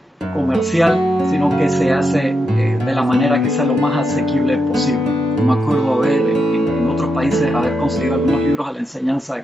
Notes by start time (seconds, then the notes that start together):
0.21 F#2
0.54 A3
0.86 F#3 F#4
1.19 C#4
1.51 C#3
2.48 A2
2.80 B2
3.13 B3
3.44 D3 G#4
3.77 D4
4.09 F#2
4.74 D3 B3
5.06 D4
5.37 A2
5.71 A3
6.03 E3 E4
6.35 C#4
6.67 E2
7.31 E3 A3
7.63 E2
7.96 A3
8.28 E3 E4